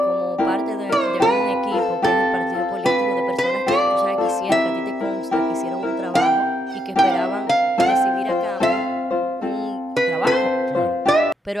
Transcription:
Already playing: ukulele C4 E4 G4 A#4, resonator guitar played with a steel bar D5
0.38 ukulele C4 E4 G4 A#4
0.89 ukulele C4 E4 A#4, resonator guitar played with a steel bar C5
1.20 ukulele C4 F4 G4 A4, resonator guitar played with a steel bar B4
1.72 ukulele C4 F4 A4
1.83 resonator guitar played with a steel bar A4
2.02 ukulele C4 F4 G4 A4, resonator guitar played with a steel bar A4
2.54 ukulele C4 F4 A4
2.84 ukulele C4 F4 G4 A4, resonator guitar played with a steel bar B4
3.38 resonator guitar played with a steel bar C5
3.66 ukulele C4 F4 G4 A4, resonator guitar played with a steel bar D5
4.18 ukulele C4 F4 A4
4.29 resonator guitar played with a steel bar C5
4.49 ukulele C4 E4 G4 A#4, resonator guitar played with a steel bar E5
5.01 ukulele C4 E4 A#4
5.31 ukulele C4 E4 G4 A#4
5.83 ukulele C4 E4 A#4
6.14 ukulele C4 E4 G4 A#4, resonator guitar played with a steel bar G5
6.76 resonator guitar played with a steel bar F5
6.96 ukulele C4 E4 G4 A#4, resonator guitar played with a steel bar E5
7.47 ukulele C4 A#4, resonator guitar played with a steel bar F5
7.78 ukulele C4 F4 A4 C5, resonator guitar played with a steel bar G5
8.29 ukulele C4 F4 C5
8.60 ukulele C4 F4 A4 C5, resonator guitar played with a steel bar F5
9.11 ukulele C4 F4 C5
9.42 ukulele C4 F4 A4
9.97 resonator guitar played with a steel bar B4
10.24 ukulele C4 F4 A4 C5, resonator guitar played with a steel bar C5
10.75 ukulele C4 F4 C5
11.06 ukulele D4 F4 G4 B4, resonator guitar played with a steel bar E5

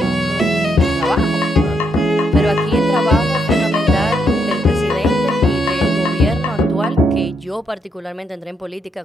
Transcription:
Already playing: upright piano E1
0.00 upright piano B1, fiddle C#5
0.39 upright piano E3 F#3 G#3, fiddle E5
0.64 fiddle D#5
0.77 upright piano C#2, fiddle C#5, bodhran
1.03 fiddle B4, bodhran
1.17 upright piano E3 G#3 C#4, fiddle C#5, bodhran
1.42 bodhran
1.56 upright piano G#1, fiddle G#4, bodhran
1.68 bodhran
1.80 bodhran
1.94 upright piano E3 G#3 C#4, fiddle G#4, bodhran
2.19 bodhran
2.33 upright piano G#1, fiddle G#4, bodhran
2.58 bodhran
2.72 upright piano E3 G#3 C#4, fiddle B4, bodhran
2.96 bodhran
3.10 upright piano G#1, fiddle C#5, bodhran
3.23 bodhran
3.35 bodhran
3.49 upright piano E3 G#3 C#4, fiddle E5, bodhran
3.73 fiddle D#5, bodhran
3.87 upright piano G#1 G#2, fiddle C#5, bodhran
4.12 fiddle B4, bodhran
4.26 upright piano D#3 G#3 B3, fiddle C#5, bodhran
4.51 bodhran
4.65 upright piano D#2, fiddle G#4, bodhran
4.78 bodhran
4.90 fiddle B4, bodhran
5.04 upright piano D#3 G#3 B3, fiddle B4, bodhran
5.29 fiddle B4, bodhran
5.42 upright piano C#2, fiddle C#5, bodhran
5.67 bodhran
5.81 upright piano E3 G#3 C#4, bodhran
6.05 bodhran
6.20 upright piano G#1, bodhran
6.32 bodhran
6.44 bodhran
6.59 upright piano E3 G#3 C#4, bodhran
6.84 bodhran
6.97 upright piano C#2 G#2 C#3 G#3 E4 C#5, bodhran

